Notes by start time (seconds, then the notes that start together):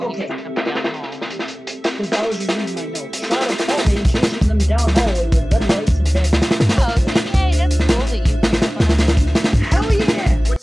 Already playing: C4 G4 A4 E5
0.01 closed hi-hat
0.20 closed hi-hat
0.29 snare
0.38 closed hi-hat
0.56 snare, closed hi-hat
0.65 snare, closed hi-hat
0.75 snare, closed hi-hat
0.84 snare, closed hi-hat
0.93 C4 G4 A4 E5, closed hi-hat
1.02 snare
1.12 closed hi-hat
1.21 snare
1.30 closed hi-hat
1.39 snare
1.48 closed hi-hat
1.67 closed hi-hat
1.84 snare, closed hi-hat
1.94 snare
2.03 closed hi-hat
2.12 snare, closed hi-hat
2.22 snare
2.31 closed hi-hat
2.40 closed hi-hat
2.49 snare, closed hi-hat
2.58 snare
2.67 closed hi-hat
2.77 closed hi-hat
2.95 closed hi-hat
3.13 closed hi-hat
3.22 snare
3.31 snare, closed hi-hat
3.41 snare, closed hi-hat
3.49 snare, closed hi-hat
3.58 snare, closed hi-hat
3.68 snare, closed hi-hat
3.77 snare, closed hi-hat
3.86 kick, closed hi-hat
3.95 snare
4.05 kick, closed hi-hat
4.14 snare
4.23 snare, closed hi-hat
4.32 snare
4.41 D2, kick, closed hi-hat
4.60 closed hi-hat
4.78 closed hi-hat
4.87 snare
4.96 A1, snare, closed hi-hat
5.06 snare
5.15 closed hi-hat
5.32 kick, closed hi-hat
5.51 kick, closed hi-hat
5.60 snare
5.69 snare, closed hi-hat
5.87 D2, kick, closed hi-hat
6.05 closed hi-hat
6.15 snare
6.24 closed hi-hat
6.33 snare
6.42 snare, closed hi-hat
6.51 snare, closed hi-hat
6.60 G2, snare, closed hi-hat
6.69 snare, closed hi-hat
6.78 kick, closed hi-hat
6.88 snare
6.96 kick, closed hi-hat
7.07 snare
7.15 snare, closed hi-hat
7.25 snare
7.34 D2, kick, closed hi-hat
7.52 closed hi-hat
7.71 closed hi-hat
7.79 snare
7.88 A1, snare, closed hi-hat
7.98 snare
8.07 closed hi-hat
8.25 kick, closed hi-hat
8.43 snare, closed hi-hat
8.53 snare, closed hi-hat
8.62 snare, closed hi-hat
8.80 D2, snare, closed hi-hat
8.89 snare, closed hi-hat
8.98 snare, closed hi-hat
9.08 snare, closed hi-hat
9.17 kick, closed hi-hat
9.26 snare
9.35 snare, closed hi-hat
9.44 snare, closed hi-hat
9.53 G2, kick, closed hi-hat
9.62 snare
9.71 kick, closed hi-hat
9.81 snare
9.90 kick, closed hi-hat
9.99 snare
10.08 snare, closed hi-hat
10.17 snare
10.26 A1, kick, closed hi-hat
10.45 closed hi-hat